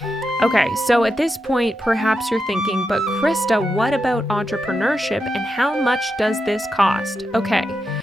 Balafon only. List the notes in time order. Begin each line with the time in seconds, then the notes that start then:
Already playing: D3 B4
0.04 G4
0.21 C5
0.39 C4
0.58 B5
0.75 C5
0.93 C4 E5
1.10 F#5
1.27 F#5
1.45 C5
1.63 F#5
1.82 A5
1.99 C4
2.17 F#5
2.35 B5
2.53 G3
2.70 F#5
2.89 G4
3.06 G3 B4
3.24 C5
3.42 C5
3.59 D3
3.78 G4
3.95 B4
4.13 D3
4.31 G4
4.49 C5
4.67 C4
5.03 C5
5.20 C4 G5
5.38 F#5
5.56 G5
5.73 C5
5.91 G5
6.09 F#5
6.27 C4
6.45 F#5
6.63 F#5
6.80 G3
6.97 C5
7.16 G4
7.33 G3 D5
7.51 C4
7.68 C5
7.87 D3